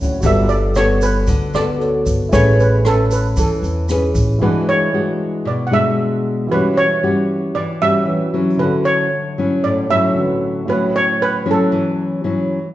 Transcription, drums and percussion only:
0.22 kick, closed hi-hat, shaker
0.49 closed hi-hat, shaker
0.75 cross-stick, closed hi-hat, shaker
1.02 closed hi-hat, shaker
1.27 kick, closed hi-hat, shaker
1.54 cross-stick, closed hi-hat, shaker
1.81 closed hi-hat
2.06 kick, closed hi-hat, shaker
2.33 kick, cross-stick, closed hi-hat, shaker
2.59 closed hi-hat, shaker
2.85 cross-stick, closed hi-hat
3.11 closed hi-hat, shaker
3.37 kick, closed hi-hat, shaker
3.63 closed hi-hat, shaker
3.89 cross-stick, closed hi-hat, shaker
4.15 kick, closed hi-hat, shaker

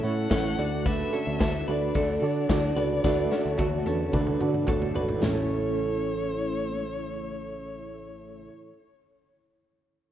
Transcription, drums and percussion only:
0.03 open hi-hat
0.31 kick, snare, clap, hi-hat pedal, ride
0.59 open hi-hat
0.85 kick, hi-hat pedal, ride
1.13 clap, open hi-hat
1.40 kick, snare, clap, hi-hat pedal, ride
1.67 open hi-hat
1.95 kick, hi-hat pedal, ride
2.22 open hi-hat
2.49 kick, snare, clap, hi-hat pedal, ride
2.78 open hi-hat
3.04 kick, snare
3.32 snare, clap
3.58 kick, clap, high tom
3.86 high tom
4.13 kick, mid tom
4.27 mid tom
4.41 mid tom
4.54 mid tom
4.67 kick, clap, mid tom
4.82 floor tom
4.95 floor tom
5.09 floor tom
5.22 snare, clap, floor tom

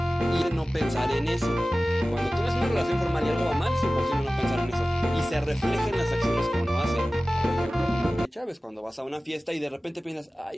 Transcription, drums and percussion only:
0.21 high conga, high timbale, short guiro
0.35 high timbale, short guiro
0.51 high conga, high timbale, long guiro
0.81 high conga, high timbale, low timbale, short guiro
0.96 high timbale, short guiro
1.11 high conga, high timbale, long guiro
1.41 high conga, high timbale, short guiro
1.57 high timbale, short guiro
1.72 high conga, high timbale, long guiro
2.01 high conga, high timbale, short guiro
2.17 high timbale, short guiro
2.32 high conga, high timbale, long guiro
2.62 high conga, high timbale, short guiro
2.77 high timbale, short guiro
2.91 high conga, high timbale, long guiro
3.07 high timbale
3.22 high conga, short guiro
3.37 low timbale, short guiro
3.52 high conga, high timbale, long guiro
3.82 high conga, high timbale, short guiro
3.98 high timbale, short guiro
4.13 high conga, high timbale, long guiro
4.43 high conga, high timbale, low timbale, short guiro
4.58 high timbale, short guiro
4.73 high conga, high timbale, long guiro
5.03 high conga, high timbale, short guiro
5.19 high timbale, short guiro
5.33 high conga, high timbale, long guiro
5.63 high conga, high timbale, low timbale, short guiro
5.79 high timbale, short guiro
5.94 high conga, high timbale, long guiro
6.23 high conga, high timbale, short guiro
6.39 high timbale, short guiro
6.54 high conga, high timbale, long guiro
6.84 high conga, high timbale, low timbale, short guiro
6.99 high timbale, short guiro
7.14 high conga, high timbale, long guiro
7.44 high conga, high timbale, short guiro
7.59 high timbale, short guiro
7.69 high timbale
7.74 high conga, long guiro
7.79 high timbale
7.89 high conga
8.00 low timbale
8.04 low conga, short guiro
8.19 low conga, low timbale, short guiro

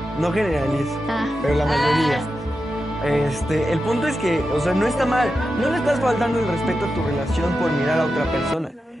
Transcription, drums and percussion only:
0.52 taiko
1.49 taiko
2.45 taiko
3.41 taiko
4.39 taiko
5.35 taiko
6.32 taiko high
6.64 taiko high
6.97 taiko low
7.28 taiko
8.24 taiko

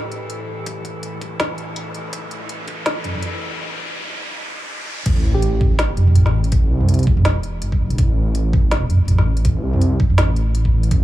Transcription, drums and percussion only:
0.12 closed hi-hat
0.30 closed hi-hat
0.66 kick, closed hi-hat
0.85 kick, closed hi-hat
1.03 closed hi-hat
1.21 kick, closed hi-hat
1.40 snare, closed hi-hat
1.58 closed hi-hat
1.76 closed hi-hat
1.95 closed hi-hat
2.13 kick, closed hi-hat
2.31 closed hi-hat
2.49 closed hi-hat
2.68 kick, closed hi-hat
2.86 snare, closed hi-hat
3.04 closed hi-hat, mid tom
3.15 mid tom
3.23 closed hi-hat
5.06 kick, closed hi-hat, crash
5.42 closed hi-hat
5.61 kick
5.79 snare, closed hi-hat
5.97 closed hi-hat, mid tom
6.07 mid tom
6.15 closed hi-hat
6.26 snare
6.44 closed hi-hat
6.52 kick, closed hi-hat
6.81 mid tom
6.89 closed hi-hat
6.94 closed hi-hat
6.99 closed hi-hat
7.03 closed hi-hat
7.07 kick
7.17 mid tom
7.25 snare, closed hi-hat
7.43 closed hi-hat
7.62 closed hi-hat
7.72 kick
7.90 closed hi-hat
7.98 kick, closed hi-hat
8.35 closed hi-hat
8.53 kick
8.71 snare, closed hi-hat
8.90 closed hi-hat, mid tom
9.00 mid tom
9.05 closed hi-hat, mid tom
9.11 mid tom
9.18 snare
9.37 closed hi-hat
9.45 kick, closed hi-hat
9.73 mid tom
9.82 closed hi-hat
10.00 kick
10.10 mid tom
10.18 snare, closed hi-hat
10.36 closed hi-hat
10.55 closed hi-hat
10.65 kick
10.83 closed hi-hat
10.91 kick, closed hi-hat

